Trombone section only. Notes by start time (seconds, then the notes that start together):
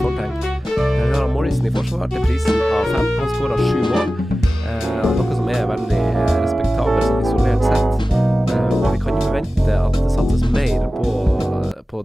4.80 F3 F#3 A#3 C#4
5.02 F#3 A#3 C#4 F4
5.15 C#3 A#3 F4 F#4
5.89 G#3 A#3 C#4 E4
6.11 G#3 A#3 C#4 E4
6.84 G3 C#4 E4 A4
7.21 E3 B3 C#4 G4
7.34 D#3 A#3 B3 F#4
7.58 F#3 B3 D#4 G#4
8.08 F#3 A#3 B3 D#4
8.46 A#3 B3 D#4 F4
8.81 E3 A3 C#4 F#4
9.05 F#3 A3 C#4 E4
9.56 G3 A3 C4 D#4
9.93 G3 A3 C4 D4
10.66 F#3 G#3 B3 D#4
10.91 F#3 G#3 B3 E4
11.03 D#3 G#3 B3 F#4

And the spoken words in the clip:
fortegn. Eh, vi har Morrison i forsvar til prisen av fem. Han skåra sju mål, eh, noe som er veldig respektabelt sånn isolert sett. Eh, og vi kan jo forvente at det satses mer på, på